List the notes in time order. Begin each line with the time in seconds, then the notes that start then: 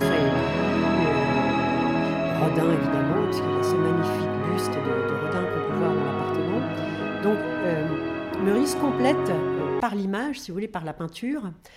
Already playing: E1 E2 D#3 E3 C#4 E4 G#4 C#5 G#6
0.11 D#4 G#4 D#5
0.32 E2 E4 C#5 G#5 E6
0.58 G#4 D#5
0.82 E4 C#5
1.04 G#4 D#5
1.28 C#4 E4 C#5
1.50 G#4 D#5
1.73 C#4 E4 C#5
1.95 E3 G#4 D#5
2.18 E4 C#5
2.41 G#4 D#5
2.64 C#4 D#4 E4 C#5
2.85 D#4 G#4 D#5
3.09 G#1 G#2 B3 F#4 D#5 B5
3.54 D#3 F#5
3.99 D#4 D#5 G#5
4.41 G#4 B5
4.84 B3 C#4 A#4 F#5
5.28 G#4
5.47 G#4
5.69 G#1 G#2 B3 F#4
5.74 E5
6.13 D#3
6.34 E4
6.55 E3 D#4 G#5
7.00 G#4
7.44 E1 E2 B3 B4 E5
7.88 C#4 E4 G#4
8.31 F#1 F#2 F#4 D#5 A#5
8.75 C#3
9.17 D#4 C#5 A#5
9.58 G#4 A#4